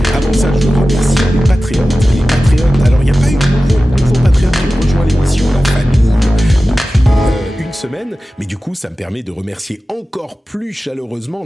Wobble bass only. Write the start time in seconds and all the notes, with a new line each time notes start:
Already playing: E1
0.33 F#1
1.17 F#1
1.34 E1
1.73 E1
2.57 F#1
2.85 F#1
3.30 F#1
3.70 B1
3.98 E1
4.82 F#1
5.66 F#1
5.83 E1
5.94 A1
6.50 F#1
7.06 F#1